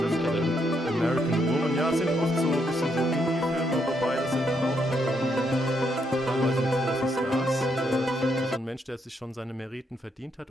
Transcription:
Already playing: string machine E3 B3 D4 G4 B4 E5
0.00 lead electric guitar G4, string machine B5
0.12 synth arpeggio sound E4, lead electric guitar G4, cabasa
0.27 synth arpeggio sound D5, cabasa, low woodblock
0.42 synth arpeggio sound E4, lead electric guitar B4
0.57 synth arpeggio sound E5, cabasa
0.72 synth arpeggio sound D5, cabasa
0.87 synth arpeggio sound G5, cabasa
1.02 synth arpeggio sound E4
1.17 synth arpeggio sound D5, cabasa
1.32 synth arpeggio sound E4, lead electric guitar A4, cabasa
1.47 synth arpeggio sound E5, cabasa
1.62 synth arpeggio sound D5
1.77 synth arpeggio sound G5, cabasa
1.92 synth arpeggio sound E4, cabasa
2.07 synth arpeggio sound D5, cabasa
2.22 synth arpeggio sound E4, low woodblock
2.37 synth arpeggio sound E5, cabasa
2.52 lead electric guitar G4, synth arpeggio sound D5, cabasa
2.67 synth arpeggio sound G5, cabasa, low woodblock
2.82 synth arpeggio sound B4, lead electric guitar B4, low woodblock
2.97 synth arpeggio sound G5, cabasa
3.12 synth arpeggio sound E5, lead electric guitar E5, cabasa
3.27 synth arpeggio sound E4, cabasa
3.42 synth arpeggio sound B4
3.57 synth arpeggio sound E5, cabasa
3.72 string machine C3, synth arpeggio sound C4, lead electric guitar D5, cabasa
3.87 string machine C4, synth arpeggio sound C5, cabasa, low woodblock
4.02 synth arpeggio sound B4
4.17 synth arpeggio sound E5, cabasa
4.31 synth arpeggio sound C4, string machine G4, cabasa
4.47 synth arpeggio sound B4, cabasa
4.62 synth arpeggio sound C4, low woodblock
4.77 synth arpeggio sound C5, cabasa
4.92 synth arpeggio sound B4, lead electric guitar C5, cabasa
5.07 synth arpeggio sound E5, cabasa, low woodblock
5.22 synth arpeggio sound C4, string machine G5
5.37 synth arpeggio sound B4, cabasa
5.52 synth arpeggio sound C4, lead electric guitar B4, cabasa
5.67 synth arpeggio sound C5, cabasa
5.82 synth arpeggio sound B4
5.97 synth arpeggio sound E5, cabasa
6.12 synth arpeggio sound C4, lead electric guitar G4, cabasa
6.27 synth arpeggio sound B4, cabasa
6.42 synth arpeggio sound C4, lead electric guitar B4
6.57 synth arpeggio sound C5, cabasa
6.72 synth arpeggio sound B4, cabasa
6.87 synth arpeggio sound E5, cabasa
7.02 synth arpeggio sound C4, low woodblock
7.17 synth arpeggio sound B4, cabasa
7.32 synth arpeggio sound C4, lead electric guitar C5, cabasa
7.47 synth arpeggio sound C5, cabasa, low woodblock
7.62 lead electric guitar B4, synth arpeggio sound B4, low woodblock
7.77 synth arpeggio sound E5, cabasa
7.92 synth arpeggio sound C4, cabasa
8.07 synth arpeggio sound B4, cabasa
8.22 synth arpeggio sound C4, lead electric guitar B4
8.37 synth arpeggio sound C5, cabasa
8.52 lead electric guitar C5, synth arpeggio sound E5, cabasa

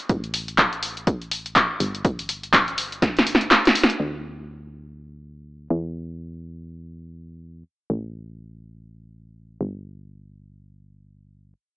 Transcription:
0.09 fm bass A1, kick, closed hi-hat
0.24 closed hi-hat
0.34 open hi-hat
0.48 closed hi-hat
0.58 kick, clap, closed hi-hat
0.73 closed hi-hat
0.83 open hi-hat
0.97 closed hi-hat
1.07 kick, closed hi-hat
1.22 closed hi-hat
1.31 open hi-hat
1.46 closed hi-hat
1.56 kick, clap, closed hi-hat
1.80 fm bass G1, open hi-hat
1.95 closed hi-hat
2.05 kick, closed hi-hat
2.19 open hi-hat
2.29 open hi-hat
2.43 closed hi-hat
2.53 kick, clap, closed hi-hat
2.68 closed hi-hat
2.78 open hi-hat
2.92 closed hi-hat
3.02 kick, snare, closed hi-hat
3.17 snare, closed hi-hat
3.27 open hi-hat
3.35 snare
3.41 closed hi-hat
3.51 snare, clap, closed hi-hat
3.65 snare, closed hi-hat
3.75 open hi-hat
3.84 snare
3.90 closed hi-hat
4.00 fm bass D2
5.70 fm bass E2
7.90 fm bass A1
9.61 fm bass G1

